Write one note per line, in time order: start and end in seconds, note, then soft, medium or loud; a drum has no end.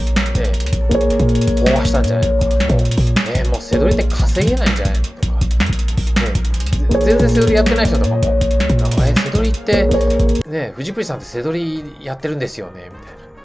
0.00 0.34 A#1 loud
0.00 0.86 A#3 medium
0.00 0.88 G#4 medium
0.00 0.89 C#5 medium
0.07 closed hi-hat medium
0.16 snare loud
0.16 closed hi-hat medium
0.26 closed hi-hat medium
0.35 0.65 A#1 loud
0.35 kick loud
0.35 closed hi-hat medium
0.45 closed hi-hat medium
0.54 closed hi-hat medium
0.60 0.72 C#2 loud
0.60 closed hi-hat medium
0.66 closed hi-hat medium
0.73 0.91 A#1 loud
0.73 kick medium
0.73 closed hi-hat medium
0.89 1.12 A#1 loud
0.89 3.68 A#3 medium
0.89 3.69 G#4 medium
0.89 kick loud
0.89 closed hi-hat loud
0.95 3.70 C#5 medium
1.01 closed hi-hat medium
1.10 1.19 G#1 loud
1.10 closed hi-hat medium
1.20 1.47 A#2 loud
1.20 kick medium
1.20 closed hi-hat medium
1.29 closed hi-hat medium
1.35 closed hi-hat medium
1.41 closed hi-hat medium
1.47 1.84 A#1 loud
1.47 kick medium
1.47 closed hi-hat medium
1.57 closed hi-hat medium
1.66 snare loud
1.66 closed hi-hat medium
1.76 closed hi-hat medium
1.85 2.05 A#1 loud
1.85 kick loud
1.85 closed hi-hat medium
1.95 closed hi-hat medium
2.04 2.22 A#2 loud
2.04 closed hi-hat medium
2.23 2.41 A#1 loud
2.23 kick medium
2.23 closed hi-hat medium
2.41 2.62 A#1 loud
2.41 kick loud
2.41 closed hi-hat loud
2.51 closed hi-hat medium
2.60 2.69 C#2 loud
2.60 snare medium
2.60 closed hi-hat medium
2.70 2.97 A#2 loud
2.70 kick medium
2.70 closed hi-hat medium
2.79 closed hi-hat soft
2.85 closed hi-hat medium
2.91 closed hi-hat medium
2.97 3.16 A#2 loud
2.97 kick medium
2.97 open hi-hat medium
3.07 closed hi-hat medium
3.16 snare loud
3.16 closed hi-hat medium
3.26 closed hi-hat medium
3.35 3.53 A#1 loud
3.35 kick loud
3.35 closed hi-hat medium
3.45 closed hi-hat medium
3.54 closed hi-hat medium
3.71 3.91 A#1 loud
3.71 3.91 A#3 medium
3.71 3.91 G#4 medium
3.71 3.92 C#5 medium
3.71 kick medium
3.71 closed hi-hat medium
3.91 4.18 A#1 loud
3.91 kick loud
3.91 closed hi-hat loud
4.01 closed hi-hat medium
4.10 closed hi-hat medium
4.19 4.40 G#1 loud
4.19 kick medium
4.19 closed hi-hat medium
4.29 closed hi-hat medium
4.35 4.47 F3 loud
4.35 closed hi-hat medium
4.41 closed hi-hat medium
4.47 4.84 A#1 loud
4.47 kick medium
4.47 closed hi-hat medium
4.57 closed hi-hat medium
4.66 snare loud
4.66 closed hi-hat medium
4.76 closed hi-hat medium
4.85 5.03 A#1 loud
4.85 kick medium
4.85 closed hi-hat medium
4.95 closed hi-hat medium
5.04 closed hi-hat medium
5.23 5.41 A#1 loud
5.23 kick loud
5.23 closed hi-hat medium
5.41 5.62 A#1 loud
5.41 kick loud
5.41 closed hi-hat loud
5.51 closed hi-hat medium
5.60 5.69 F2 loud
5.60 snare medium
5.60 closed hi-hat soft
5.66 5.97 A#1 loud
5.66 kick medium
5.66 closed hi-hat medium
5.73 closed hi-hat medium
5.79 closed hi-hat medium
5.88 closed hi-hat medium
5.97 6.34 A#1 loud
5.97 kick medium
5.97 open hi-hat medium
6.07 closed hi-hat medium
6.16 snare loud
6.16 closed hi-hat medium
6.26 closed hi-hat medium
6.35 6.65 A#1 loud
6.35 kick loud
6.35 closed hi-hat medium
6.45 closed hi-hat medium
6.54 closed hi-hat medium
6.60 6.72 C#2 loud
6.60 closed hi-hat medium
6.66 closed hi-hat medium
6.73 6.91 A#1 loud
6.73 kick medium
6.73 closed hi-hat medium
6.89 7.12 A#1 loud
6.89 9.68 A#3 medium
6.89 9.69 G#4 medium
6.89 kick loud
6.89 closed hi-hat loud
6.94 9.70 C#5 medium
7.01 closed hi-hat medium
7.10 7.19 G#1 loud
7.10 closed hi-hat medium
7.19 7.47 A#2 loud
7.19 kick medium
7.19 closed hi-hat medium
7.29 closed hi-hat medium
7.35 closed hi-hat medium
7.41 closed hi-hat medium
7.47 7.84 A#1 loud
7.47 kick medium
7.47 closed hi-hat medium
7.57 closed hi-hat medium
7.66 snare loud
7.66 closed hi-hat medium
7.76 closed hi-hat medium
7.85 8.05 A#1 loud
7.85 kick loud
7.85 closed hi-hat medium
7.95 closed hi-hat medium
8.04 8.22 A#2 loud
8.04 closed hi-hat medium
8.23 8.41 A#1 loud
8.23 kick medium
8.23 closed hi-hat medium
8.41 8.62 A#1 loud
8.41 kick loud
8.41 closed hi-hat loud
8.51 closed hi-hat medium
8.60 8.69 C#2 loud
8.60 snare medium
8.60 closed hi-hat medium
8.70 8.97 A#2 loud
8.70 kick medium
8.70 closed hi-hat medium
8.79 closed hi-hat medium
8.85 closed hi-hat medium
8.91 closed hi-hat medium
8.97 9.16 A#2 loud
8.97 kick medium
8.97 open hi-hat medium
9.07 closed hi-hat medium
9.16 snare loud
9.16 closed hi-hat medium
9.26 closed hi-hat medium
9.35 9.53 A#1 loud
9.35 kick loud
9.35 closed hi-hat medium
9.45 closed hi-hat medium
9.54 closed hi-hat medium
9.71 9.91 A#1 loud
9.71 9.87 A#3 medium
9.71 9.90 G#4 medium
9.71 9.92 C#5 medium
9.71 kick medium
9.71 closed hi-hat medium
9.89 10.18 A#1 loud
9.89 10.42 A#3 medium
9.89 10.42 G#4 medium
9.89 kick loud
9.89 closed hi-hat loud
9.94 10.42 C#5 medium
10.01 closed hi-hat medium
10.10 closed hi-hat medium
10.20 10.40 G#1 loud
10.20 kick loud
10.20 closed hi-hat medium
10.29 closed hi-hat medium
10.35 10.42 F3 loud
10.35 closed hi-hat medium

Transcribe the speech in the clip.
ね、飽和したんじゃないのか。もう、えー、もうセドリって稼げないんじゃないのとか。ね、全然セドリやってない人とかも、なんか、えー、セドリって、ね、藤プリさんってセドリやってるんですよね、みたい